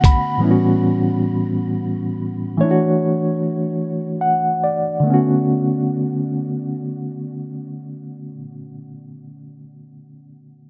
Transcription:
0, 0, Header, 1, 3, 480
1, 0, Start_track
1, 0, Key_signature, 2, "minor"
1, 0, Tempo, 731707
1, 259, Time_signature, 6, 3, 24, 8
1, 1705, Tempo, 800000
1, 2665, Tempo, 888889
1, 6173, End_track
2, 0, Start_track
2, 0, Title_t, "Reed electric piano"
2, 0, Program_c, 0, 4
2, 0, Control_c, 0, 64, 127
2, 0, Note_on_c, 0, 50, 72
2, 0, Note_on_c, 0, 57, 66
2, 0, Note_on_c, 0, 59, 61
2, 0, Note_on_c, 0, 61, 59
2, 0, Note_on_c, 0, 66, 73
2, 0, Note_on_c, 0, 78, 58
2, 35, Note_on_c, 0, 83, 53
2, 225, Note_off_c, 0, 50, 0
2, 231, Note_off_c, 0, 57, 0
2, 236, Note_off_c, 0, 59, 0
2, 242, Note_off_c, 0, 61, 0
2, 247, Note_off_c, 0, 66, 0
2, 247, Note_on_c, 0, 45, 61
2, 248, Note_off_c, 0, 83, 0
2, 256, Note_on_c, 0, 52, 59
2, 265, Note_on_c, 0, 55, 63
2, 268, Control_c, 0, 64, 0
2, 270, Note_off_c, 0, 78, 0
2, 272, Note_on_c, 0, 59, 60
2, 281, Note_on_c, 0, 61, 62
2, 293, Note_on_c, 0, 64, 57
2, 318, Note_off_c, 0, 64, 0
2, 332, Note_on_c, 0, 66, 66
2, 369, Control_c, 0, 64, 127
2, 1672, Note_off_c, 0, 45, 0
2, 1677, Note_off_c, 0, 52, 0
2, 1681, Note_off_c, 0, 55, 0
2, 1685, Note_off_c, 0, 59, 0
2, 1688, Note_on_c, 0, 52, 66
2, 1689, Note_off_c, 0, 61, 0
2, 1700, Note_on_c, 0, 57, 58
2, 1710, Note_on_c, 0, 73, 65
2, 1713, Control_c, 0, 64, 0
2, 1714, Note_off_c, 0, 66, 0
2, 1720, Note_on_c, 0, 62, 58
2, 1731, Note_on_c, 0, 64, 55
2, 1760, Note_off_c, 0, 64, 0
2, 1771, Note_on_c, 0, 66, 70
2, 1816, Control_c, 0, 64, 127
2, 2672, Note_on_c, 0, 78, 52
2, 2883, Note_off_c, 0, 78, 0
2, 2901, Note_on_c, 0, 74, 48
2, 3097, Note_on_c, 0, 50, 67
2, 3104, Note_off_c, 0, 52, 0
2, 3109, Note_off_c, 0, 57, 0
2, 3114, Note_off_c, 0, 73, 0
2, 3116, Note_on_c, 0, 57, 57
2, 3118, Note_off_c, 0, 62, 0
2, 3119, Note_off_c, 0, 74, 0
2, 3134, Note_on_c, 0, 59, 56
2, 3139, Control_c, 0, 64, 0
2, 3141, Note_off_c, 0, 66, 0
2, 3153, Note_on_c, 0, 61, 58
2, 3172, Note_on_c, 0, 66, 66
2, 3227, Control_c, 0, 64, 127
2, 4861, Note_off_c, 0, 50, 0
2, 4880, Note_off_c, 0, 57, 0
2, 4898, Note_off_c, 0, 59, 0
2, 4917, Note_off_c, 0, 61, 0
2, 4936, Note_off_c, 0, 66, 0
2, 6173, End_track
3, 0, Start_track
3, 0, Title_t, "Drums"
3, 24, Note_on_c, 9, 36, 62
3, 29, Note_on_c, 9, 42, 54
3, 90, Note_off_c, 9, 36, 0
3, 94, Note_off_c, 9, 42, 0
3, 6173, End_track
0, 0, End_of_file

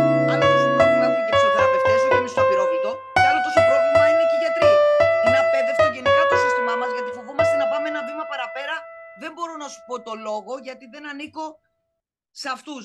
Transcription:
0, 0, Header, 1, 3, 480
1, 0, Start_track
1, 0, Tempo, 526316
1, 973, Time_signature, 4, 2, 24, 8
1, 10945, End_track
2, 0, Start_track
2, 0, Title_t, "Grand piano"
2, 0, Program_c, 0, 0
2, 0, Note_on_c, 0, 76, 115
2, 380, Note_on_c, 0, 73, 91
2, 401, Note_off_c, 0, 76, 0
2, 726, Note_on_c, 0, 76, 97
2, 741, Note_off_c, 0, 73, 0
2, 1209, Note_on_c, 0, 73, 87
2, 1224, Note_off_c, 0, 76, 0
2, 1448, Note_on_c, 0, 72, 84
2, 1458, Note_off_c, 0, 73, 0
2, 1676, Note_off_c, 0, 72, 0
2, 1690, Note_on_c, 0, 72, 81
2, 1927, Note_on_c, 0, 71, 82
2, 1939, Note_off_c, 0, 72, 0
2, 1981, Note_off_c, 0, 71, 0
2, 2165, Note_on_c, 0, 72, 82
2, 2615, Note_off_c, 0, 72, 0
2, 2885, Note_on_c, 0, 78, 108
2, 3254, Note_on_c, 0, 76, 112
2, 3273, Note_off_c, 0, 78, 0
2, 3588, Note_off_c, 0, 76, 0
2, 3602, Note_on_c, 0, 76, 105
2, 4212, Note_on_c, 0, 74, 96
2, 4238, Note_off_c, 0, 76, 0
2, 4542, Note_off_c, 0, 74, 0
2, 4561, Note_on_c, 0, 76, 91
2, 4788, Note_off_c, 0, 76, 0
2, 4801, Note_on_c, 0, 76, 100
2, 5282, Note_on_c, 0, 75, 88
2, 5302, Note_off_c, 0, 76, 0
2, 5337, Note_off_c, 0, 75, 0
2, 5524, Note_on_c, 0, 73, 85
2, 5762, Note_on_c, 0, 71, 73
2, 5776, Note_off_c, 0, 73, 0
2, 6451, Note_off_c, 0, 71, 0
2, 6738, Note_on_c, 0, 76, 79
2, 10236, Note_off_c, 0, 76, 0
2, 10945, End_track
3, 0, Start_track
3, 0, Title_t, "FM electric piano"
3, 0, Program_c, 1, 5
3, 0, Control_c, 1, 64, 127
3, 0, Note_on_c, 1, 49, 74
3, 0, Note_on_c, 1, 59, 70
3, 0, Note_on_c, 1, 61, 67
3, 0, Note_on_c, 1, 63, 88
3, 0, Note_on_c, 1, 64, 66
3, 0, Note_on_c, 1, 71, 103
3, 0, Note_on_c, 1, 73, 82
3, 541, Note_off_c, 1, 49, 0
3, 545, Note_off_c, 1, 61, 0
3, 549, Note_off_c, 1, 59, 0
3, 553, Note_off_c, 1, 64, 0
3, 557, Note_off_c, 1, 73, 0
3, 983, Control_c, 1, 64, 0
3, 989, Note_off_c, 1, 71, 0
3, 990, Note_off_c, 1, 63, 0
3, 10945, End_track
0, 0, End_of_file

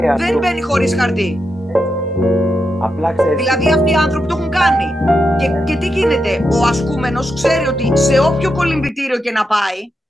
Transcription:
0, 0, Header, 1, 2, 480
1, 0, Start_track
1, 0, Tempo, 966184
1, 393, Time_signature, 6, 3, 24, 8
1, 1836, Tempo, 943396
1, 4478, End_track
2, 0, Start_track
2, 0, Title_t, "Grand piano"
2, 0, Program_c, 0, 0
2, 0, Control_c, 0, 64, 127
2, 0, Note_on_c, 0, 39, 34
2, 0, Note_on_c, 0, 55, 28
2, 0, Note_on_c, 0, 58, 28
2, 0, Note_on_c, 0, 65, 28
2, 0, Note_on_c, 0, 70, 29
2, 0, Note_on_c, 0, 77, 54
2, 0, Note_on_c, 0, 79, 58
2, 132, Note_off_c, 0, 70, 0
2, 140, Note_on_c, 0, 70, 52
2, 149, Note_off_c, 0, 77, 0
2, 350, Note_off_c, 0, 39, 0
2, 350, Note_on_c, 0, 42, 33
2, 354, Note_off_c, 0, 55, 0
2, 359, Note_on_c, 0, 54, 28
2, 360, Note_off_c, 0, 58, 0
2, 364, Note_off_c, 0, 65, 0
2, 367, Note_on_c, 0, 58, 27
2, 377, Note_on_c, 0, 65, 28
2, 380, Note_off_c, 0, 70, 0
2, 387, Note_on_c, 0, 70, 26
2, 401, Control_c, 0, 64, 0
2, 405, Note_off_c, 0, 79, 0
2, 498, Control_c, 0, 64, 127
2, 870, Note_on_c, 0, 72, 51
2, 1063, Note_off_c, 0, 42, 0
2, 1071, Note_off_c, 0, 54, 0
2, 1071, Note_on_c, 0, 42, 35
2, 1079, Note_on_c, 0, 54, 29
2, 1080, Note_off_c, 0, 58, 0
2, 1087, Note_off_c, 0, 65, 0
2, 1087, Note_on_c, 0, 58, 28
2, 1094, Note_off_c, 0, 70, 0
2, 1094, Note_on_c, 0, 65, 30
2, 1103, Note_on_c, 0, 70, 30
2, 1104, Note_on_c, 0, 73, 59
2, 1112, Note_off_c, 0, 72, 0
2, 1585, Note_on_c, 0, 72, 57
2, 1594, Note_off_c, 0, 73, 0
2, 1784, Note_on_c, 0, 39, 36
2, 1793, Note_on_c, 0, 53, 29
2, 1794, Note_off_c, 0, 42, 0
2, 1798, Note_off_c, 0, 54, 0
2, 1802, Note_off_c, 0, 58, 0
2, 1803, Note_on_c, 0, 62, 29
2, 1804, Note_off_c, 0, 65, 0
2, 1810, Note_off_c, 0, 70, 0
2, 1811, Note_on_c, 0, 65, 29
2, 1819, Note_on_c, 0, 75, 59
2, 1820, Note_on_c, 0, 67, 29
2, 1829, Note_off_c, 0, 72, 0
2, 1845, Control_c, 0, 64, 0
2, 1921, Control_c, 0, 64, 127
2, 2300, Note_on_c, 0, 79, 63
2, 2304, Note_off_c, 0, 75, 0
2, 2495, Note_off_c, 0, 39, 0
2, 2502, Note_on_c, 0, 39, 36
2, 2504, Note_off_c, 0, 53, 0
2, 2512, Note_off_c, 0, 62, 0
2, 2512, Note_on_c, 0, 53, 31
2, 2520, Note_on_c, 0, 62, 30
2, 2522, Note_off_c, 0, 65, 0
2, 2526, Note_off_c, 0, 67, 0
2, 2531, Note_on_c, 0, 65, 33
2, 2539, Note_on_c, 0, 77, 63
2, 2541, Note_on_c, 0, 67, 30
2, 2548, Note_off_c, 0, 79, 0
2, 3021, Note_on_c, 0, 70, 57
2, 3031, Note_off_c, 0, 77, 0
2, 3210, Note_on_c, 0, 37, 37
2, 3214, Note_off_c, 0, 53, 0
2, 3222, Note_on_c, 0, 53, 31
2, 3228, Note_off_c, 0, 39, 0
2, 3232, Note_on_c, 0, 61, 31
2, 3237, Note_off_c, 0, 62, 0
2, 3239, Note_on_c, 0, 63, 32
2, 3242, Note_off_c, 0, 65, 0
2, 3247, Note_off_c, 0, 67, 0
2, 3250, Note_on_c, 0, 68, 30
2, 3283, Control_c, 0, 64, 0
2, 3367, Control_c, 0, 64, 127
2, 3744, Note_on_c, 0, 72, 51
2, 3745, Note_off_c, 0, 70, 0
2, 3935, Note_off_c, 0, 37, 0
2, 3943, Note_on_c, 0, 37, 41
2, 3948, Note_off_c, 0, 53, 0
2, 3955, Note_off_c, 0, 61, 0
2, 3955, Note_on_c, 0, 53, 33
2, 3958, Note_off_c, 0, 63, 0
2, 3964, Note_off_c, 0, 68, 0
2, 3965, Note_on_c, 0, 61, 34
2, 3974, Note_on_c, 0, 63, 36
2, 3980, Note_on_c, 0, 68, 33
2, 3986, Note_on_c, 0, 73, 65
2, 3991, Note_off_c, 0, 72, 0
2, 4471, Note_off_c, 0, 73, 0
2, 4478, Note_off_c, 0, 37, 0
2, 4478, Note_off_c, 0, 53, 0
2, 4478, Note_off_c, 0, 61, 0
2, 4478, Note_off_c, 0, 63, 0
2, 4478, Note_off_c, 0, 68, 0
2, 4478, End_track
0, 0, End_of_file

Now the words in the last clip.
δεν μπαίνει χωρίς χαρτί. Απλά Δηλαδή αυτοί οι άνθρωποι το έχουν κάνει. Και, ε. και τι γίνεται, ο ασκούμενος ξέρει ότι σε όποιο κολυμπητήριο και να πάει,